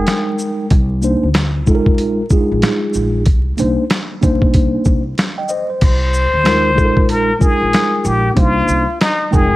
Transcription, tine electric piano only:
0.00 0.68 G#3 medium
0.00 0.65 D#4 medium
0.00 0.66 A#4 medium
0.00 0.66 G5 medium
1.02 1.27 A#3 medium
1.02 1.27 D4 medium
1.02 1.28 D#4 medium
1.02 1.28 C5 medium
1.66 2.21 G#3 medium
1.66 2.21 D#4 medium
1.66 2.21 F4 medium
1.66 1.76 A4 medium
1.75 2.25 A#4 medium
2.30 3.21 G#3 medium
2.30 2.39 D4 medium
2.30 3.22 F4 medium
2.30 3.22 G#4 medium
2.37 3.25 D#4 medium
3.57 3.82 A#3 medium
3.57 3.83 D4 medium
3.57 3.83 D#4 medium
3.57 3.84 C5 medium
4.21 5.01 A#3 medium
4.21 5.01 D4 medium
4.21 5.02 D#4 medium
4.21 5.02 C5 medium
5.38 5.48 D#5 medium
5.38 5.49 G5 medium
5.49 5.69 C5 medium
5.49 5.68 D#5 medium
5.70 6.00 C5 medium
6.44 6.69 G#3 medium
6.44 6.70 D#4 medium
6.44 6.70 F4 medium
6.44 6.70 A#4 medium
6.75 7.30 G#3 medium
6.75 7.31 D#4 medium
6.75 7.31 F4 medium
6.75 6.85 A4 medium
6.84 7.35 A#4 medium
7.39 8.31 G#3 medium
7.39 7.48 D4 soft
7.39 8.32 F4 medium
7.39 8.32 A#4 medium
7.46 8.34 D#4 medium
8.35 8.84 A#3 medium
8.35 8.84 D4 medium
8.35 8.84 D#4 medium
8.35 8.85 C5 medium
9.31 9.56 G#3 medium
9.31 9.56 D#4 medium
9.31 9.56 A#4 medium
9.31 9.56 G5 medium

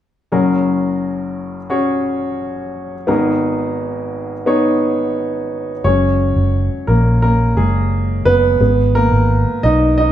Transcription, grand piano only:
0.32 3.04 F#1 medium
0.32 3.04 F#2 soft
0.32 1.56 C#4 medium
0.32 1.57 F#4 medium
0.32 1.56 G#4 medium
0.32 1.57 A#4 medium
1.70 2.94 C#4 medium
1.70 2.94 F#4 medium
1.70 2.95 G#4 medium
1.70 2.95 C#5 medium
3.07 5.80 G#1 medium
3.07 5.80 G#2 medium
3.07 4.32 B3 medium
3.07 4.32 D#4 medium
3.07 4.32 G#4 medium
3.07 4.33 A#4 medium
4.46 5.71 B3 medium
4.46 5.71 D#4 medium
4.46 5.71 G#4 medium
4.46 5.71 C#5 medium
5.84 8.57 F#3 soft
5.84 7.57 G#3 soft
5.84 6.85 C#4 medium
5.84 6.91 C#5 medium
6.87 7.21 A#3 medium
6.87 7.21 A#4 medium
7.22 7.55 A#3 medium
7.22 7.58 A#4 medium
7.57 8.23 G#3 medium
7.57 8.28 G#4 medium
8.25 8.60 B3 medium
8.25 8.97 B4 medium
8.60 9.60 G#3 soft
8.60 9.60 B3 medium
8.95 9.61 A#3 medium
8.95 9.66 A#4 medium
9.63 9.97 D#4 medium
9.63 9.96 D#5 medium
9.98 10.12 D#4 medium
9.98 10.12 D#5 medium

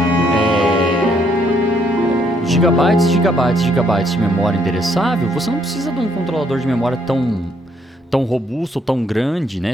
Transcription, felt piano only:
0.00 2.43 F2 soft
0.18 0.85 F3 soft
0.60 1.30 G#4 soft
1.02 1.48 G4 soft
1.48 2.27 G#4 soft
1.97 2.47 F4 soft
2.49 7.11 F2 soft
2.56 7.19 F3 soft
2.63 7.25 F4 soft
2.70 7.33 G#4 soft
2.76 7.39 C5 soft
2.84 7.46 G#5 soft

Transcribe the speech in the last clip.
é, é, gigabytes gigabytes gigabytes de memória endereçável, você não precisa de um controlador de memória tão tão robusto, tão grande, né?